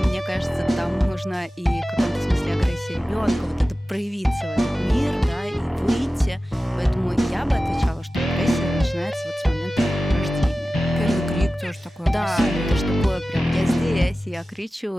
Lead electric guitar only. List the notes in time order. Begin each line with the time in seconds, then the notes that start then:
Already playing: D5
1.67 G5
1.83 E5
1.99 D5
2.15 B4
2.31 A#4
2.48 A4
2.64 B4
4.25 G5
4.42 E5
4.59 D5
4.75 B4
4.90 A4
5.07 A4
5.24 G#4
7.52 G5
8.17 D5
8.86 C5
9.13 D5
9.46 B4
9.79 D5
12.07 G5
12.23 E5
12.40 D5
12.56 B4
12.72 A#4
12.89 A4
13.05 B4